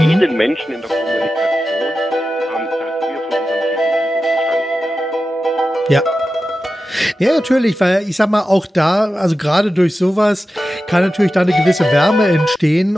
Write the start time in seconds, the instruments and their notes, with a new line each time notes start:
Already playing: charango A4, pan flute B4
0.00 charango D5 F#5
0.13 charango D5 F#5
0.29 charango A4 D5 F#5
0.59 charango A4 D5 F#5
0.74 charango D5 F#5
0.89 charango E4 G4 B4 E5 G5, pan flute D5
1.05 pan flute D5
1.20 charango E4 B4 E5 G5
1.35 charango E4 B4 G5, pan flute E5
1.51 charango E4 B4 E5 G5
1.65 pan flute D5
1.80 charango E4 B4 E5 G5
1.95 charango E4 B4 G5, pan flute D5
2.11 charango E4 G4 B4 E5 G5, pan flute B4
2.40 charango E4 B4 E5 G5
2.54 charango E4 B4 G5
2.70 charango E4 B4 E5 G5
3.01 charango E4 B4 E5 G5
3.15 charango E4 B4 G5
3.31 charango E4 G4 B4 E5 G5, pan flute D5
3.46 pan flute D5
3.60 charango E4 B4 E5 G5
3.76 charango E4 B4 G5, pan flute E5
3.92 charango E4 B4 E5 G5
4.22 charango E4 B4 E5 G5, pan flute E5
4.37 charango E4 B4 G5
4.51 charango E4 G4 B4 E5 G5
4.81 charango E4 B4 E5 G5
4.97 charango E4 B4 G5
5.12 charango E4 B4 E5 G5
5.43 charango E4 B4 E5 G5
5.58 charango E4 B4 G5
5.74 charango B4 D5
6.05 charango C#5 E5
6.12 charango E5
6.19 charango E5
6.27 charango E5
6.34 charango E5
6.42 charango E5
6.49 charango E5
6.64 charango D#5 F#5
7.25 charango B4 D#5
10.56 charango A4 D5 F#5
10.88 charango A4 D5 F#5
11.03 charango D5 F#5
11.19 charango A4 D5 F#5
11.48 charango A4 D5 F#5, pan flute F#5
11.62 charango D5 F#5, pan flute E5
11.79 charango G4 B4 D5 G5 B5, pan flute D5
12.09 charango B4 D5 G5 B5, pan flute B4
12.23 charango B4 D5 B5
12.38 charango B4 D5 G5 B5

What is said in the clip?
jeden Menschen in der Kommunikation, dass wir von unserem Gegenüber verstanden werden wollen. Ja, ja, natürlich, weil ich sag mal, auch da, also gerade durch sowas kann natürlich da eine gewisse Wärme entstehen.